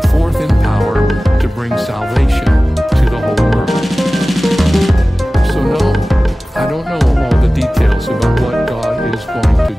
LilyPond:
<<
  \new Staff \with { instrumentName = "Soft synth lead" } { \time 4/4 \key f \minor \tempo 4 = 99 r8 c''16 r8 bes'16 aes'16 r16 c''16 r8 ees''16 r16 f''16 r16 f''16 | r8 ees''16 r8 ees''16 c''16 r16 bes'16 r16 c''16 r8 bes'16 r16 g'16 | r8 c''16 r8 bes'16 aes'16 r16 c''16 r8 ees''16 r16 f''16 r16 f''16 | r8 ees''16 r8 c''16 bes'16 r16 ees''16 r16 ees''16 r8 f''16 r16 ees''16 | }
  \new Staff \with { instrumentName = "Tonewheel organ" } { \time 4/4 \key f \minor <f aes c' aes'>16 r8 <f aes c' aes'>8. <f aes c' aes'>8 aes'16 r8 <f aes c' aes'>16 r4 | <ees g bes g'>16 r8 <ees g bes g'>8. <ees g bes g'>8 <ees g bes g'>16 r8 <ees g bes g'>16 r4 | <f aes c' aes'>16 r8 <f aes c' aes'>8. <f aes c' aes'>8 <f aes c' aes'>16 r8 <f aes c' aes'>16 r4 | <ees g bes g'>16 r8 <ees g bes g'>8. <ees g bes g'>8 <ees g bes g'>16 r8 <ees g bes g'>16 r4 | }
  \new Staff \with { instrumentName = "Analog synth bass" } { \clef bass \time 4/4 \key f \minor f,,8. aes,,8. g,,8 f,,8 r4 des,8 | ees,8. c,16 r8 bes,,8 r4. ees,8 | f,,8. aes,,8. g,,8 f,,8 r4 des,8 | ees,8. c,16 r8 bes,,8 r4. ees,8 | }
  \new DrumStaff \with { instrumentName = "Drums" } \drummode { \time 4/4 bd8. bd16 ss8. ss16 bd16 ss8. r8 <bd ss>8 | bd8 hh16 bd16 ss8 <hh ss>16 ss16 sn32 sn32 sn32 sn32 <hh sn>32 sn32 sn32 sn32 sn32 sn32 sn32 sn32 <hh sn>32 sn32 sn32 sn32 | bd8 hh16 bd16 ss8 hh16 ss16 bd16 ss16 hh8 r8 <hh bd ss>8 | bd8 hh16 bd16 ss8 hh16 ss16 r16 ss16 hh8 ss8 <hh bd>8 | }
>>